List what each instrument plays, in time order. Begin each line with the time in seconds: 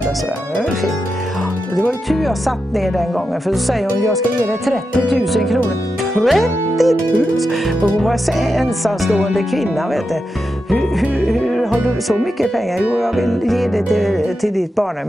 Already playing: picked electric bass G#1
0.00 nylon-string guitar C#4, twelve-string acoustic guitar F5
0.19 twelve-string acoustic guitar D#5
0.34 nylon-string guitar C#4, twelve-string acoustic guitar C#5
0.55 twelve-string acoustic guitar B4
0.66 picked electric bass F#2, nylon-string guitar F#3, twelve-string acoustic guitar B4
0.71 twelve-string acoustic guitar A4
0.88 twelve-string acoustic guitar G#4
1.02 nylon-string guitar C#4, twelve-string acoustic guitar A4
1.11 twelve-string acoustic guitar A4
1.20 twelve-string acoustic guitar A4
1.26 twelve-string acoustic guitar A4
1.35 nylon-string guitar F#3, twelve-string acoustic guitar A4
1.41 twelve-string acoustic guitar A4
1.50 twelve-string acoustic guitar A4
1.57 twelve-string acoustic guitar A4
1.63 twelve-string acoustic guitar A4
1.70 nylon-string guitar C#4, twelve-string acoustic guitar A4
1.79 twelve-string acoustic guitar A4
1.85 twelve-string acoustic guitar A4
1.93 twelve-string acoustic guitar A4
2.07 picked electric bass C#2, nylon-string guitar F#3
2.45 nylon-string guitar C#4
2.82 nylon-string guitar F#3
3.18 nylon-string guitar C#4
3.52 picked electric bass B1, nylon-string guitar B3, twelve-string acoustic guitar D4
3.89 nylon-string guitar B3, twelve-string acoustic guitar B4
4.24 nylon-string guitar B3, twelve-string acoustic guitar F#4 C#5
4.32 twelve-string acoustic guitar D5
4.38 twelve-string acoustic guitar C#5
4.60 nylon-string guitar B3
4.93 picked electric bass F#2, nylon-string guitar B3, twelve-string acoustic guitar B4
5.28 picked electric bass F#2, nylon-string guitar B3
5.63 nylon-string guitar B3, twelve-string acoustic guitar F#4
5.98 nylon-string guitar B3, twelve-string acoustic guitar G4
6.31 picked electric bass E2, nylon-string guitar E3, twelve-string acoustic guitar E4 A4
6.65 nylon-string guitar B3
6.99 nylon-string guitar E4, twelve-string acoustic guitar B4
7.08 twelve-string acoustic guitar B4
7.15 twelve-string acoustic guitar B4
7.24 twelve-string acoustic guitar B4
7.29 nylon-string guitar B3, twelve-string acoustic guitar B4
7.36 twelve-string acoustic guitar B4
7.42 twelve-string acoustic guitar B4
7.50 twelve-string acoustic guitar B4
7.56 twelve-string acoustic guitar B4
7.65 picked electric bass B1, nylon-string guitar E3, twelve-string acoustic guitar B4
7.72 twelve-string acoustic guitar B4
7.80 twelve-string acoustic guitar B4
7.88 twelve-string acoustic guitar B4
7.99 picked electric bass B1, nylon-string guitar B3
8.32 nylon-string guitar E4, twelve-string acoustic guitar G4
8.68 nylon-string guitar E3
9.00 picked electric bass F#2, nylon-string guitar F#3, twelve-string acoustic guitar F#4
9.33 nylon-string guitar C#4
9.66 nylon-string guitar E4
10.00 nylon-string guitar A#4
10.35 picked electric bass C#2, nylon-string guitar C#5
10.70 picked electric bass C#2, nylon-string guitar A#4
11.05 twelve-string acoustic guitar E4, nylon-string guitar E4
11.38 nylon-string guitar C#5
11.72 picked electric bass B1, nylon-string guitar B3, twelve-string acoustic guitar D4
12.08 nylon-string guitar F#4
12.42 twelve-string acoustic guitar C#4, nylon-string guitar B4
12.77 twelve-string acoustic guitar B3, nylon-string guitar F#4
13.13 picked electric bass F#2, nylon-string guitar B3
13.48 picked electric bass F#2, nylon-string guitar F#4
13.86 twelve-string acoustic guitar C#4, nylon-string guitar B4
14.24 nylon-string guitar B3, twelve-string acoustic guitar D4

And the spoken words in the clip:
Mm. Sådär. Det var fint. Det var ju tur jag satt ner den gången för så säger hon, jag ska ge dig 30 000 kronor. 30 ditt hus! Och hon var en ensamstående kvinna. Vet ja. hur, hur, hur, har du så mycket pengar? Jo, jag vill ge det till, till ditt barn.